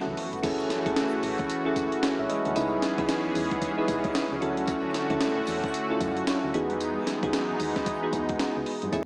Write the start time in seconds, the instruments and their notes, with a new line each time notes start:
Already playing: analog synth pad E3 A3 B3 F#4, synth keys C#4 E4 F#4 A4
0.07 fm bass C#2
0.17 open hi-hat
0.33 fm bass G1, closed hi-hat
0.43 fm bass F#1, analog synth pad E3 A3 C#4 F#4, synth keys C#4 E4 G#4 A4, kick, closed hi-hat, crash, tambourine
0.70 snare, closed hi-hat, tambourine
0.85 fm bass G#1, synth keys C#4 E4 G#4 A4, kick, closed hi-hat
0.96 snare, closed hi-hat, tambourine
1.13 fm bass A1
1.23 fm bass A1, open hi-hat, tambourine
1.39 kick, closed hi-hat
1.49 closed hi-hat, tambourine
1.65 synth keys C#4 E4 G#4 A4
1.76 fm bass F#1, kick, closed hi-hat, tambourine
1.92 closed hi-hat
2.02 fm bass G#1, synth keys A4 C#5, snare, closed hi-hat, tambourine
2.19 fm bass G#1, synth keys C#5 E5
2.29 synth keys B4 D#5, closed hi-hat
2.45 fm bass D2, synth keys A4 C#5, closed hi-hat
2.55 fm bass C#2, analog synth pad E3 B3 G#4, synth keys D#4 E4 G#4 B4, closed hi-hat, tambourine
2.82 snare, closed hi-hat, tambourine
2.98 fm bass C#2, synth keys D#4 E4 G#4 B4, kick, closed hi-hat
3.09 snare, closed hi-hat, tambourine
3.26 fm bass E2
3.35 fm bass E2, open hi-hat, tambourine
3.51 kick, closed hi-hat
3.62 kick, closed hi-hat, tambourine
3.77 synth keys D#4 E4 G#4 B4
3.88 fm bass B1, kick, closed hi-hat, tambourine
4.04 kick, closed hi-hat
4.15 fm bass C#2, snare, closed hi-hat, tambourine
4.32 fm bass C#2
4.41 fm bass D2, analog synth pad D3 A3 F#4, synth keys C#4 E4 F#4 A4, closed hi-hat
4.57 closed hi-hat
4.67 kick, closed hi-hat, tambourine
4.94 snare, closed hi-hat, tambourine
5.10 fm bass D2, synth keys C#4 E4 F#4 A4, kick, closed hi-hat
5.21 snare, closed hi-hat, tambourine
5.38 fm bass E2
5.47 fm bass E2, open hi-hat, tambourine
5.63 kick, closed hi-hat
5.74 closed hi-hat, tambourine
5.90 synth keys C#4 E4 F4 A4
5.97 fm bass F#2, synth keys F#4, kick, closed hi-hat, tambourine
6.17 closed hi-hat
6.27 fm bass D2, snare, closed hi-hat, tambourine
6.44 fm bass D2
6.54 fm bass E2, analog synth pad E3 G#3 B3 D#4, synth keys B3 D#4 F#4 G#4, closed hi-hat
6.70 closed hi-hat
6.80 closed hi-hat, tambourine
7.07 snare, closed hi-hat, tambourine
7.23 fm bass C#2, synth keys B3 D#4 F#4 G#4, kick, closed hi-hat
7.33 snare, closed hi-hat, tambourine
7.50 fm bass D#2
7.60 fm bass D#2, open hi-hat, tambourine
7.76 kick, snare, closed hi-hat
7.86 kick, closed hi-hat, tambourine
8.02 synth keys B3 D#4 F#4 G#4
8.13 fm bass E2, kick, closed hi-hat, tambourine
8.29 kick, closed hi-hat
8.39 fm bass C#2, snare, closed hi-hat, tambourine
8.57 fm bass C#2
8.66 open hi-hat
8.82 fm bass G2, closed hi-hat
8.92 fm bass F#1, analog synth pad C#3 F#3 A3 E4, synth keys A3 C#4 E4 G#4, kick, closed hi-hat, tambourine